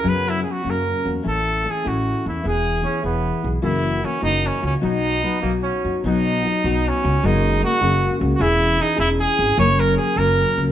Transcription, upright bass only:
\new Staff \with { instrumentName = "Upright bass" } { \clef bass \time 6/8 \key b \major \tempo 4. = 101 fis,4. fis,4 e,8 | a,,4. a,,4 e,8 | e,,4. e,,4 b,,8 | fis,,4. fis,,4 cis,8 |
b,,4. b,,4 fis,8 | b,,4. b,,4 cis,8 | fis,,4. fis,,4 cis,8 | e,,4. e,,4 gis,,8 |
fis,,4. fis,,4 cis,8 | }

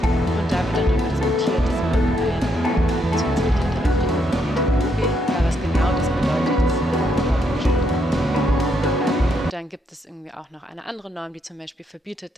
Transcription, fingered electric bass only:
\new Staff \with { instrumentName = "Fingered electric bass" } { \clef bass \time 4/4 \key e \mixolydian \tempo 4 = 126 e,,8 e,8 e,,16 a,,8 cis,16 r16 cis,8 r8 e,,16 r16 e,16 | e,,8 e,,8 a,,16 e,16 r16 e,16 r16 e,8 cis,16 e,,4 | e,,8 e,8 e,,16 d,8 gis,,16 r16 gis,,8 r8 e,,16 r16 e,16 | e,,8 e,,8 d,16 e,16 r16 e,16 r16 e,8 gis,,16 e,,4 |
e,,8 e,8 e,,16 d,8 gis,,16 r16 gis,,8 r8 e,,16 r16 e,16 | }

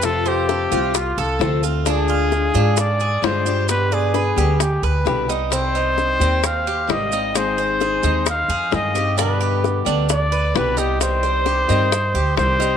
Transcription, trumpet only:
\new Staff \with { instrumentName = "Trumpet" } { \time 4/4 \key c \minor \tempo 4 = 131 a'8 g'4. f'8 a'4 r8 | aes'2 d''4 c''4 | b'8 aes'4. g'8 b'4 r8 | c''2 f''4 ees''4 |
c''2 f''4 ees''4 | b'4. r8 d''4 b'8 g'8 | c''2. c''4 | }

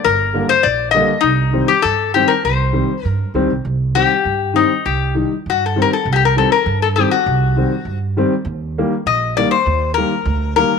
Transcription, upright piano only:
\new Staff \with { instrumentName = "Upright piano" } { \clef bass \time 2/4 \tempo 4 = 100 r8 <d g bes>16 r8. <d g bes>16 r16 | r8 <ees g c'>16 r8. <ees g c'>16 r16 | r8 <ees g c'>16 r8. <ees g c'>16 r16 | r8 <ees g c'>16 r8. <ees g c'>16 r16 |
r8 <ees g ees'>16 r8. <ees g c'>16 r16 | r8 <ees g c'>16 r8. <ees g c'>16 r16 | r8 <ees g c'>16 r8. <ees g c'>16 r16 | r8 <ees g bes>16 r8. <ees g bes>16 r16 |
r8 <ees g bes>16 r8. <ees g bes>16 r16 | }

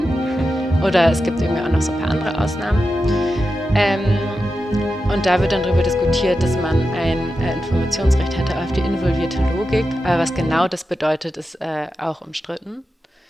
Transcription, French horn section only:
\new Staff \with { instrumentName = "French horn section" } { \time 4/4 \key aes \major \tempo 4 = 90 c'4 bes4 f'8 ees'4 r8 | f'4 ees'4 aes'2 | b'4. ges'8 gis'4. gis'8 | g'4 e'4 c'4. bes8 | }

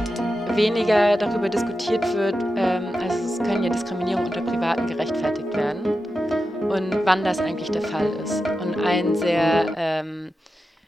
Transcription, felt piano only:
\new Staff \with { instrumentName = "Felt piano" } { \time 4/4 \key bes \minor \tempo 4 = 98 r16 bes16 r16 bes16 r16 f'16 f'16 r16 bes16 r16 bes16 r16 f'16 f'16 r16 bes16 | r16 bes16 r16 f'16 f'16 r16 bes16 r16 bes16 r16 f'16 f'16 r16 bes16 r16 bes16 | r16 ees'16 ees'16 r16 aes16 r16 aes16 r16 ees'16 ees'16 r16 aes16 r16 aes16 r16 ees'16 | ees'16 r16 aes16 r16 aes16 r16 ees'16 ees'16 r16 aes16 r16 aes16 r16 ees16 aes16 r16 | }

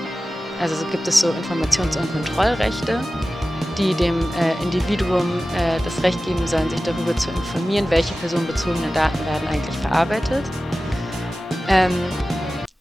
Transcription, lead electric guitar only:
\new Staff \with { instrumentName = "Lead electric guitar" } { \time 4/4 \key ees \major \tempo 4 = 152 bes'2.~ bes'8 c''8 | d''8 f''4 g''8 f''4 ees''8 ees''8 | d''2.~ d''8 bes'8 | c''8 ees''8 d''4 c''2~ |
c''2. r4 | r4 \tuplet 3/2 { g''8 f''8 ees''8 c''8 bes'8 g'8 f'8 ees'8 ees'8 } | r1 | r4 \tuplet 3/2 { g''8 f''8 des''8 c''8 bes'8 g'8 f'8 des'8 d'8 } | }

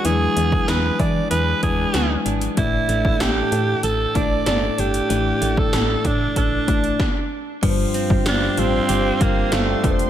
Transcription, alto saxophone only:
\new Staff \with { instrumentName = "Alto saxophone" } { \time 4/4 \key g \dorian \tempo 4 = 95 gis'4 b'8 d''8 b'8 gis'4 r8 | e'4 g'4 a'8 d''8 d''8 g'8~ | g'8. a'8. d'8 d'4. r8 | r4 d'8 c'4 bes8 a8. r16 | }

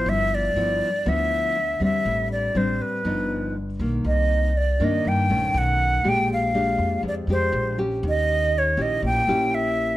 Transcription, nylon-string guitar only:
\new Staff \with { instrumentName = "Nylon-string guitar" } { \time 4/4 \key g \mixolydian \tempo 4 = 120 << { <f b e'>4 <f b e'>8 r8 <f b e'>4 r8 <g c' d'>8~ | <g c' d'>4 <g c' d'>4 <f b dis'>4 r8 <dis ais>8~ | \key c \minor <dis ais>4 r8 <ees bes d'>4 <ees a des'>4. | <aes d' g'>4 <aes d' g'>4. <aes d' g'>4 <des' g'>8~ |
<des' g'>4. <des' fes' g'>4 <des' fes' g'>4. | } \\ { g,2 d2 | a,2 g,2 | c2 g,4 r4 | bes,2 f,4 r4 |
ees2 bes,2 | } >> }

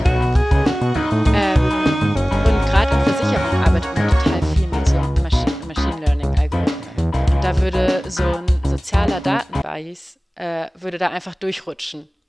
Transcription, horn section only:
\new Staff \with { instrumentName = "Horn section" } { \time 4/4 \key des \mixolydian \tempo 4 = 100 r1 | r4. r16 <bes ges' des''>16 r16 <bes ges' des''>16 r16 <bes ges' des''>8 r8. | r1 | r1 | }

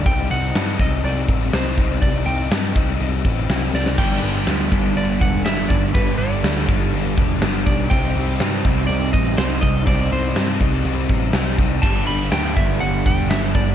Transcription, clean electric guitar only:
\new Staff \with { instrumentName = "Clean electric guitar" } { \time 4/4 \key c \lydian \tempo 4 = 122 g''8 fis''4 ees''8 d''4 c''4 | d''8 g''4 r2 d''8 | g''2 d''8 fis''8 e''8 d''8 | b'8 d''4 r2 d''8 |
g''2 d''8 ees''8 c''8 ees''8 | d''8 c''4 r2 r8 | a''8 b''8 g''8 e''8 fis''8 g''8 e''8 d''8 | }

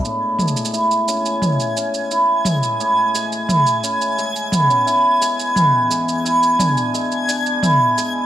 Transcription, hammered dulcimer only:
\new Staff \with { instrumentName = "Hammered dulcimer" } { \time 4/4 \key a \major \tempo 4 = 87 a,8 gis8 e'8 cis'8 gis8 cis'8 e'8 gis8 | a,8 gis8 e'8 cis'8 gis8 b16 cis'16 e'8 gis8 | e,8 gis8 e'8 d'8 gis8 d'8 e'8 gis8 | }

